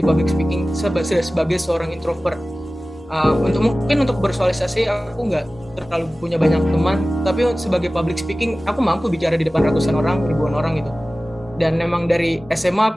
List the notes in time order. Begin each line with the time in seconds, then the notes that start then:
0.03 D#2 D#3 F#3 C#4 D#4 A#4
3.24 A#1 A#2 G#3 C#4 F4 A#4
6.42 D#2 D#3 F#3 C#4 D#4 A#4
9.58 A#1 A#2 G#3 C#4 F4 A#4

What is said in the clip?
public speaking sebagai, sebagai seorang introvert. Uh, untuk mungkin untuk bersosialisasi aku nggak terlalu punya banyak teman, tapi sebagai public speaking aku mampu bicara di depan ratusan orang, ribuan orang gitu. Dan memang dari SMA